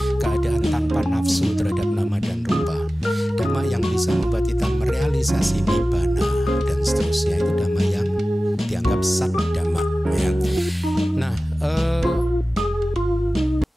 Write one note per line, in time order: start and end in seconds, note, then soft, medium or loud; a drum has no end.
0.00 0.22 C2 medium
0.00 0.23 G#4 loud
0.10 ride soft
0.23 0.62 C#2 medium
0.23 0.66 F4 medium
0.23 ride medium
0.62 1.02 D#2 medium
0.62 1.02 D#4 medium
0.62 snare medium
0.62 hi-hat pedal medium
0.62 ride medium
0.89 1.02 A#3 medium
0.89 1.03 C#4 soft
0.89 1.03 G#4 medium
0.89 1.03 C5 medium
0.89 ride soft
1.02 1.41 F2 medium
1.02 1.46 C#4 medium
1.02 ride medium
1.29 snare soft
1.42 1.81 F#2 medium
1.42 1.71 D#4 medium
1.42 snare medium
1.42 hi-hat pedal medium
1.42 ride medium
1.69 2.08 F4 medium
1.69 ride soft
1.82 2.21 G#2 medium
1.82 ride medium
2.21 2.61 A#2 medium
2.21 snare medium
2.21 hi-hat pedal medium
2.21 ride medium
2.49 2.62 D#3 soft
2.49 2.62 F#3 medium
2.49 2.62 C#4 medium
2.49 2.62 F4 medium
2.49 2.87 G#4 medium
2.49 snare medium
2.49 ride medium
2.61 3.01 D#2 medium
2.89 ride soft
3.02 3.41 G#2 medium
3.02 3.40 A#4 medium
3.02 snare medium
3.02 hi-hat pedal medium
3.02 ride medium
3.29 ride soft
3.39 3.81 F#2 medium
3.39 3.66 D#3 soft
3.39 3.43 F#4 medium
3.39 ride medium
3.44 3.66 F#3 medium
3.44 3.67 C#4 medium
3.44 3.67 F4 medium
3.44 3.80 G#4 medium
3.79 4.20 F2 medium
3.79 3.83 F4 medium
3.83 4.24 F#4 medium
3.83 snare medium
3.83 hi-hat pedal medium
3.83 ride medium
4.08 4.20 D#3 medium
4.08 4.21 F#3 medium
4.08 4.21 C#4 medium
4.08 4.21 F4 medium
4.08 snare medium
4.08 ride soft
4.21 4.60 A#1 medium
4.21 4.63 F4 medium
4.21 ride medium
4.61 5.00 C2 medium
4.61 4.89 F#4 medium
4.61 snare medium
4.61 hi-hat pedal medium
4.61 ride medium
4.88 5.25 A#4 medium
4.88 ride soft
5.00 5.39 C#2 medium
5.00 ride medium
5.28 5.65 D#3 medium
5.28 5.65 F#3 medium
5.28 5.65 C#4 medium
5.28 5.65 F4 medium
5.40 5.79 F#1 medium
5.40 snare medium
5.40 hi-hat pedal medium
5.40 ride medium
5.67 5.80 A#3 medium
5.67 5.80 C#4 medium
5.67 6.19 F4 loud
5.67 5.80 G#4 medium
5.67 5.80 C5 medium
5.67 snare medium
5.67 ride medium
5.80 6.19 A#1 medium
6.18 6.59 C2 medium
6.18 6.21 G4 medium
6.18 6.46 G#4 loud
6.18 snare medium
6.18 hi-hat pedal medium
6.18 ride medium
6.46 6.59 A#3 medium
6.46 6.59 C#4 medium
6.46 8.55 G#4 loud
6.46 6.59 G#4 medium
6.46 6.60 C5 medium
6.46 snare soft
6.46 ride soft
6.59 6.98 C#2 medium
6.59 ride medium
6.87 6.99 A#3 medium
6.87 6.99 C#4 medium
6.87 6.99 G#4 medium
6.87 6.99 C5 medium
6.99 7.38 D#2 medium
6.99 snare medium
6.99 hi-hat pedal medium
6.99 ride medium
7.26 ride soft
7.39 7.78 F2 medium
7.39 7.63 A#3 soft
7.39 7.63 C#4 soft
7.39 7.64 G#4 soft
7.39 7.64 C5 soft
7.39 ride medium
7.78 8.17 F#2 medium
7.78 snare medium
7.78 hi-hat pedal medium
7.78 ride medium
8.05 ride soft
8.18 8.57 G#2 medium
8.18 ride medium
8.58 8.97 A#2 medium
8.58 snare medium
8.58 hi-hat pedal medium
8.58 ride medium
8.84 9.36 F#3 medium
8.84 9.36 C#4 medium
8.84 9.37 E4 medium
8.84 9.30 F#4 medium
8.84 9.36 A#4 medium
8.84 kick medium
8.84 ride medium
8.97 9.36 F#2 medium
9.34 9.76 E2 medium
9.34 9.39 G4 medium
9.34 9.77 G#4 medium
9.38 snare medium
9.38 hi-hat pedal medium
9.38 ride medium
9.65 ride soft
9.77 10.16 D#2 medium
9.77 10.19 G#4 medium
9.77 ride medium
10.05 10.55 F#3 medium
10.05 10.55 C#4 medium
10.05 10.55 E4 medium
10.05 10.56 A#4 medium
10.17 10.56 C#2 medium
10.17 10.59 F#4 medium
10.17 snare medium
10.17 hi-hat pedal medium
10.17 ride medium
10.44 snare soft
10.44 ride soft
10.56 10.95 F2 medium
10.56 10.69 F4 medium
10.56 ride medium
10.84 11.20 D#4 medium
10.96 11.35 F#2 medium
10.96 snare medium
10.96 hi-hat pedal medium
10.96 ride medium
11.23 ride soft
11.35 11.74 D#2 medium
11.35 ride medium
11.75 12.14 C2 medium
11.75 snare medium
11.75 hi-hat pedal soft
11.75 ride medium
12.02 12.15 A#3 medium
12.02 12.15 C#4 soft
12.02 12.41 F4 medium
12.02 12.15 G#4 medium
12.02 12.15 C5 medium
12.02 kick medium
12.02 ride medium
12.15 12.54 A#1 medium
12.55 12.94 F1 medium
12.55 12.94 G#4 loud
12.55 snare medium
12.55 hi-hat pedal medium
12.55 ride medium
12.82 ride soft
12.95 13.34 G#1 medium
12.95 13.37 F4 medium
12.95 ride medium
13.34 13.64 C2 medium
13.34 13.64 D#4 medium
13.34 snare medium
13.34 hi-hat pedal soft
13.34 ride medium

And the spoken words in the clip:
keadaan tanpa nafsu terhadap nama dan rupa. Dhamma yang bisa membuat kita merealisasi nibbana dan seterusnya itu dhamma yang dianggap sat dhamma ya. Nah, eh,